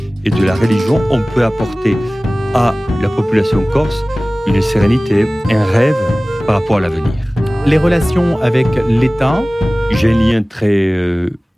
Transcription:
Already playing: G1
0.16 riq, darbuka ka
0.31 D2 F#4, riq, darbuka dum, frame drum
0.40 riq
0.47 G4, riq
0.55 A#4, riq
0.64 A4, riq
0.72 riq
0.79 riq
0.88 riq
0.95 G1, darbuka dum, frame drum
1.12 A#4, darbuka ka
1.28 A4, darbuka tek, frame drum
1.60 F#4, darbuka tek, frame drum
1.68 D#4
1.75 F#4
1.92 G1, darbuka dum, frame drum
2.07 G4, darbuka ka
2.24 G1 G4, darbuka dum, frame drum
2.56 darbuka ka
2.72 darbuka ka
2.84 F#4 G4, darbuka dum
2.88 D2 F#4, frame drum
3.07 G4
3.20 A4, darbuka ka
3.36 darbuka ka
3.52 G1, darbuka dum, frame drum
3.69 A#4, darbuka ka
3.84 darbuka tek, frame drum
4.08 C5
4.17 A#4, darbuka tek, frame drum
4.49 G1 A4, frame drum, darbuka dum
4.66 darbuka ka
4.81 D2 G4, frame drum, darbuka dum
5.12 A4, darbuka ka
5.29 darbuka ka
5.44 G1 C5, darbuka dum, frame drum
5.62 A#4
5.72 D5
5.77 C5, darbuka ka
5.93 darbuka ka
6.08 G1, darbuka dum, frame drum
6.25 A#4, darbuka ka
6.40 A4, darbuka tek, frame drum
6.72 G4, darbuka tek, frame drum
6.80 F#4
6.88 G4
7.04 G1, darbuka dum, frame drum
7.21 darbuka ka
7.36 G1 G4, darbuka dum, frame drum
7.63 A#4
7.69 A4, darbuka ka
7.85 darbuka ka
8.01 D2 F#4, darbuka dum, frame drum
8.05 D#4
8.10 F#4
8.18 G4
8.34 A4
8.49 darbuka ka
8.65 G1, darbuka dum, frame drum
8.81 darbuka ka
8.97 darbuka tek, frame drum
9.13 darbuka ka
9.29 A#4, darbuka tek, frame drum
9.45 darbuka ka
9.61 G1, darbuka dum, frame drum
9.77 darbuka ka
9.93 D2 C5, darbuka dum, frame drum
10.01 D5
10.08 C5

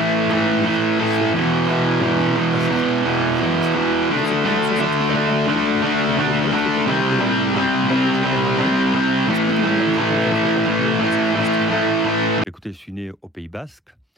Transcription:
Already playing: A2 E3 A3
0.30 A2 E3 A3
0.64 A2 E3 A3
0.98 A2 E3 A3
1.34 E2 B2 E3
1.68 E2 B2 E3
2.02 E2 B2 E3
2.36 E2 B2 E3
2.70 E2 B2 E3
3.05 E2 B2 E3
3.41 E2 B2 E3
3.75 E2 B2 E3
4.10 D3 A3 D4
4.44 D3 A3 D4
4.79 D3 A3 D4
5.14 D3 A3 D4
5.48 D3 A3 D4
5.82 D3 A3 D4
6.17 D3 A3 D4
6.52 D3 A3 D4
6.86 C3 G3 C4
7.20 C3 G3 C4
7.55 C3 G3 C4
7.89 C3 G3 C4
8.23 C3 G3 C4
8.58 C3 G3 C4
8.94 C3 G3 C4
9.28 A2 E3 A3
9.63 A2 E3 A3
9.97 A2 E3 A3
10.32 A2 E3 A3
10.66 A2 E3 A3
11.00 A2 E3 A3
11.36 A2 E3 A3
11.70 A2 E3 A3
12.04 A2 E3 A3
12.38 A2 E3

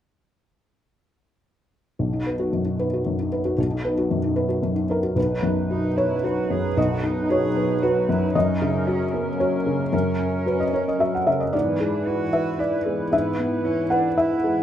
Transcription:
1.99 B1
2.13 D#4
2.27 B4
2.39 F#4
2.53 F#2
2.65 D#4
2.79 B4
2.93 F#4
3.06 F#2
3.19 D#4
3.32 B4
3.45 F#4
3.58 B1
3.71 D#4
3.85 B4
3.98 F#4
4.11 F#2
4.24 D#4
4.36 B4
4.49 F#4
4.63 F#2
4.76 D#4
4.90 A#4 B4
5.03 F#4
5.16 B1 F#3 D#4 B4
5.43 F#2
5.71 D#4 F#4
5.97 E4 B4 C#5
6.24 F#4 B4
6.50 F#2 G#4
6.77 B1 F#4 D#5
7.03 D#4
7.30 F#4 G#4 C#5
7.57 B4
7.82 F#4 B4
8.09 F#2 E4
8.35 F#2 C#4 D#4 A#4 D#5
8.62 C#3
8.87 C#4 F#4
9.13 B3 A#4
9.39 A#3 F#4 C#5
9.66 C#3
9.93 F#2 C#4 A#4
10.19 C#4
10.46 F#4 B4
10.60 D#5
10.73 A#4 C#5
10.88 D#5
10.99 F#4 E5
11.15 F#5
11.26 C#3 E5
11.40 D#5
11.53 G#2 E3 B3 E4 B4 D5
11.80 G#3 D4
12.06 E4 F#4
12.33 B4 E5
12.59 E4 D5
12.85 G#3 B3
13.12 G#2 E5
13.39 B3
13.65 C#4 E4
13.90 D4 B4 F#5
14.17 E4 E5
14.44 G#3

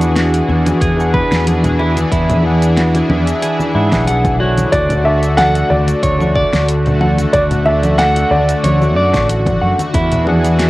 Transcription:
Already playing: E2 E3 D4 F#4 G#4 F#5
0.01 closed hi-hat, muted conga, cabasa
0.16 F#4, snare, closed hi-hat, cabasa
0.34 closed hi-hat, cabasa
0.49 E2, high conga
0.66 closed hi-hat, muted conga, low conga, cabasa
0.81 E2 G#4, kick, closed hi-hat, cabasa
0.97 E3 D4 G#4, cabasa
1.01 F#5
1.14 B4, kick, muted conga
1.31 E2, snare, closed hi-hat, cabasa
1.47 closed hi-hat, low conga, cabasa
1.64 closed hi-hat, low conga, cabasa
1.79 E4, muted conga
1.97 closed hi-hat, high conga, cabasa
2.12 E2 E4, kick, closed hi-hat, cabasa
2.30 closed hi-hat, muted conga, low conga, cabasa
2.43 E3 D4 G#4
2.47 F#5
2.62 closed hi-hat, cabasa
2.77 F#4, snare, closed hi-hat, cabasa
2.94 closed hi-hat, muted conga, cabasa
3.10 E2, high conga, low conga
3.27 closed hi-hat, cabasa
3.42 G#4, closed hi-hat, muted conga, cabasa
3.60 high conga, cabasa
3.74 G#2 E3 D4 E4 G#4 F#5
3.91 B1 E3 D4 G#4 F#5, kick, snare, closed hi-hat, low conga, cabasa
4.08 F#5, closed hi-hat, muted conga, cabasa
4.25 kick, closed hi-hat, high conga, low conga, cabasa
4.39 D3 D4 F#4 C#5
4.58 closed hi-hat, muted conga, high conga, cabasa
4.72 D2 D3 A3 F#4 D5, kick, closed hi-hat, muted conga, cabasa
4.89 closed hi-hat, low conga, cabasa
5.03 D3 D4 F#4 E5
5.07 D5
5.23 closed hi-hat, cabasa
5.37 A4 F#5, snare, closed hi-hat, muted conga, low conga, cabasa
5.55 closed hi-hat, cabasa
5.70 D2 D5, high conga
5.88 closed hi-hat, muted conga, cabasa
6.03 D2 C#5, kick, closed hi-hat, cabasa
6.18 D3 D4 F#4, low conga, cabasa
6.22 C#6
6.36 D5, kick
6.53 D2, snare, closed hi-hat, muted conga, cabasa
6.69 closed hi-hat, cabasa
6.86 closed hi-hat, low conga, cabasa
7.01 F#5, muted conga, low conga
7.18 closed hi-hat, high conga, cabasa
7.33 D2 F#4 D5, kick, closed hi-hat, cabasa
7.51 closed hi-hat, low conga, cabasa
7.64 D3 D4 F#4 E5, muted conga
7.68 D5
7.83 closed hi-hat, low conga, cabasa
7.98 A4 F#5, snare, closed hi-hat, cabasa
8.16 closed hi-hat, muted conga, cabasa
8.31 D2 D5, high conga
8.49 closed hi-hat, cabasa
8.63 D2 C#5, closed hi-hat, low conga, cabasa
8.82 muted conga, high conga, cabasa
8.96 F#2 D5
9.12 A1 D3 D4 F#4, kick, snare, closed hi-hat, cabasa
9.16 C#6
9.29 closed hi-hat, muted conga, cabasa
9.46 kick, closed hi-hat, high conga, low conga, cabasa
9.62 F#2 F#5
9.79 closed hi-hat, high conga, cabasa
9.94 E2 E3 D4 E4 G#4, kick, closed hi-hat, muted conga, cabasa
10.12 closed hi-hat, low conga, cabasa
10.25 E3 D4 G#4, low conga
10.29 F#5
10.45 closed hi-hat, muted conga, cabasa
10.59 F#4, snare, closed hi-hat, cabasa

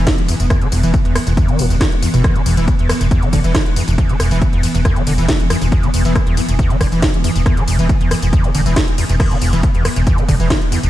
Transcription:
Already playing: E3 B3
0.07 E2, kick, snare, closed hi-hat, tambourine
0.18 E1, closed hi-hat
0.29 E2, open hi-hat, ride, tambourine
0.40 E1 E2, closed hi-hat, tambourine
0.50 E2, kick, cross-stick, closed hi-hat, tambourine
0.62 E3, closed hi-hat
0.72 E1 E2, open hi-hat, ride, tambourine
0.83 E1 E3, closed hi-hat, tambourine
0.94 kick, closed hi-hat, tambourine
1.05 E1 E2, closed hi-hat
1.16 E2, cross-stick, open hi-hat, ride, tambourine
1.27 E1 E2, closed hi-hat, tambourine
1.37 E2, kick, closed hi-hat, tambourine
1.49 E3, closed hi-hat
1.59 E1 A2, open hi-hat, ride, tambourine
1.70 E1 E2, closed hi-hat, tambourine
1.81 E2, kick, cross-stick, snare, closed hi-hat, tambourine
1.92 E1, closed hi-hat
2.02 E2, open hi-hat, ride, tambourine
2.14 E1 B2, closed hi-hat, tambourine
2.24 E2, kick, cross-stick, closed hi-hat, tambourine
2.35 E3, closed hi-hat
2.46 E1 E2, open hi-hat, ride, tambourine
2.57 E1 E3, closed hi-hat, tambourine
2.68 kick, closed hi-hat, tambourine
2.79 E1 E2, closed hi-hat
2.89 E2, cross-stick, open hi-hat, ride, tambourine
3.01 E1 E2, closed hi-hat, tambourine
3.11 E2, kick, closed hi-hat, tambourine
3.22 E3, closed hi-hat
3.33 E1 D3, kick, open hi-hat, ride, tambourine
3.44 E1 E3, closed hi-hat, tambourine
3.55 E2, kick, cross-stick, snare, closed hi-hat, tambourine
3.66 E1, closed hi-hat
3.76 E2, open hi-hat, ride, tambourine
3.88 E1 E2, closed hi-hat, tambourine
3.98 E2, kick, closed hi-hat, tambourine
4.09 E3, closed hi-hat
4.20 E1 E2, cross-stick, open hi-hat, ride, tambourine
4.31 E1 E3, closed hi-hat, tambourine
4.42 kick, closed hi-hat, tambourine
4.53 E1 E2, closed hi-hat
4.63 E2, open hi-hat, ride, tambourine
4.75 E1 E2, closed hi-hat, tambourine
4.85 E2, kick, cross-stick, closed hi-hat, tambourine
4.96 E3, closed hi-hat
5.07 E1 D3, open hi-hat, ride, tambourine
5.18 E1 E3, closed hi-hat, tambourine
5.29 E2, kick, snare, closed hi-hat, tambourine
5.40 E1, closed hi-hat
5.50 E2, cross-stick, open hi-hat, ride, tambourine
5.62 E1 E2, closed hi-hat, tambourine
5.72 E2, kick, closed hi-hat, tambourine
5.83 E3, closed hi-hat
5.94 E1 E2, open hi-hat, ride, tambourine
6.05 E1 E3, closed hi-hat, tambourine
6.15 kick, cross-stick, closed hi-hat, tambourine
6.27 E1 E2, closed hi-hat
6.37 E2, open hi-hat, ride, tambourine
6.49 E1 E2, closed hi-hat, tambourine
6.59 E2, kick, closed hi-hat, tambourine
6.70 E3, closed hi-hat
6.81 E1 D3, kick, cross-stick, open hi-hat, ride, tambourine
6.92 E1 E3, closed hi-hat, tambourine
7.02 E2, kick, snare, closed hi-hat, tambourine
7.14 E1, closed hi-hat
7.24 E2, open hi-hat, ride, tambourine
7.36 E1 E2, closed hi-hat, tambourine
7.46 E2, kick, cross-stick, closed hi-hat, tambourine
7.57 E3, closed hi-hat
7.68 E1 E2, open hi-hat, ride, tambourine
7.79 E1 E3, closed hi-hat, tambourine
7.89 kick, closed hi-hat, tambourine
8.01 E1 E2, closed hi-hat
8.11 E2, cross-stick, open hi-hat, ride, tambourine
8.22 E1 E2, closed hi-hat, tambourine
8.33 E2, kick, closed hi-hat, tambourine
8.44 E3, closed hi-hat
8.55 E1 D3, open hi-hat, ride, tambourine
8.66 E1 E3, closed hi-hat, tambourine
8.76 E2, kick, cross-stick, snare, closed hi-hat, tambourine
8.88 E1, closed hi-hat
8.98 E2, open hi-hat, ride, tambourine
9.09 E1 E2, closed hi-hat, tambourine
9.20 E2 E3 B3, kick, cross-stick, closed hi-hat, crash, tambourine
9.31 E3, closed hi-hat
9.42 E1 E2, open hi-hat, ride, tambourine
9.53 E1 E3, closed hi-hat, tambourine
9.63 kick, closed hi-hat, tambourine
9.75 E1 E2, closed hi-hat
9.85 E2, cross-stick, open hi-hat, ride, tambourine
9.96 E1 E2, closed hi-hat, tambourine
10.07 E2, kick, closed hi-hat, tambourine
10.18 E3, closed hi-hat
10.29 E1 D3, kick, open hi-hat, ride, tambourine
10.40 E1 E3, closed hi-hat, tambourine
10.50 E2, kick, cross-stick, snare, closed hi-hat, tambourine
10.62 E1, closed hi-hat
10.72 E2, open hi-hat, ride, tambourine
10.83 E1 E2, closed hi-hat, tambourine

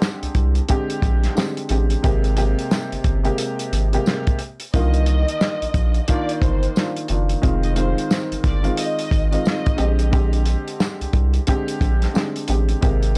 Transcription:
Already playing: D3 G#3 C4 G4
0.02 snare, tambourine
0.23 C2, closed hi-hat
0.35 C2, kick, closed hi-hat
0.55 closed hi-hat
0.68 D3 G#3 C4 G4, kick, closed hi-hat
0.90 closed hi-hat
1.02 A#1, kick, closed hi-hat
1.24 snare, closed hi-hat
1.35 D3 G#3 C4 G4, snare, tambourine
1.57 closed hi-hat
1.69 A1 D3 G#3 C4 G4, closed hi-hat
1.90 closed hi-hat
2.03 G#1 C3 G#3 A#3 G4, kick, closed hi-hat
2.24 closed hi-hat
2.36 C3 G#3 A#3 G4, closed hi-hat
2.59 closed hi-hat
2.71 snare, tambourine
2.92 G1, closed hi-hat
3.04 G1, kick, closed hi-hat
3.23 C3 G#3 A#3 G4, closed hi-hat
3.38 closed hi-hat
3.59 closed hi-hat
3.72 G#1, closed hi-hat
3.93 C3 G#3 A#3 G4, closed hi-hat
4.06 snare, tambourine
4.27 kick, closed hi-hat
4.39 closed hi-hat
4.60 closed hi-hat
4.73 C2 D3 D#3 A#3 F4 D#5, kick, closed hi-hat
4.94 closed hi-hat
5.06 closed hi-hat
5.28 closed hi-hat
5.41 snare, tambourine
5.62 A#1, closed hi-hat
5.74 A#1, kick, closed hi-hat
5.94 closed hi-hat
6.08 D#3 A#3 D4 F4 D5, kick, closed hi-hat
6.29 closed hi-hat
6.42 G1 C5, kick, closed hi-hat
6.63 closed hi-hat
6.76 D#3 A#3 D4 F4, snare, tambourine
6.96 closed hi-hat
7.08 F#1 D#3 A#3 D4 F4, closed hi-hat
7.29 closed hi-hat
7.42 F1 D#3 G#3 C4 F4, kick, closed hi-hat
7.63 D#5, closed hi-hat
7.76 D#3 G#3 C4 F4 C5, closed hi-hat
7.98 closed hi-hat
8.10 snare, tambourine
8.32 G1, closed hi-hat
8.44 G1 D5, kick, snare, closed hi-hat
8.63 D#3 G#3 C4 F4, closed hi-hat
8.77 D#5, closed hi-hat
8.99 closed hi-hat
9.11 G#1, kick, closed hi-hat
9.32 D#3 G#3 C4 F4 D#5, closed hi-hat
9.45 snare, tambourine
9.66 kick, closed hi-hat
9.77 A#1 D3 G#3 C4 G4, closed hi-hat
9.99 closed hi-hat
10.11 D3 G#3 C4 G4, kick, closed hi-hat
10.33 closed hi-hat
10.46 closed hi-hat
10.68 closed hi-hat
10.80 snare, tambourine
11.01 C2, closed hi-hat
11.13 C2, kick, closed hi-hat
11.34 closed hi-hat
11.47 D3 G#3 C4 G4, kick, closed hi-hat
11.68 closed hi-hat
11.81 A#1, kick, closed hi-hat
12.02 snare, closed hi-hat
12.14 D3 G#3 C4 G4, snare, tambourine
12.36 closed hi-hat
12.48 A1 D3 G#3 C4 G4, closed hi-hat
12.69 closed hi-hat
12.81 G#1 C3 G#3 A#3 G4, kick, closed hi-hat
13.03 closed hi-hat

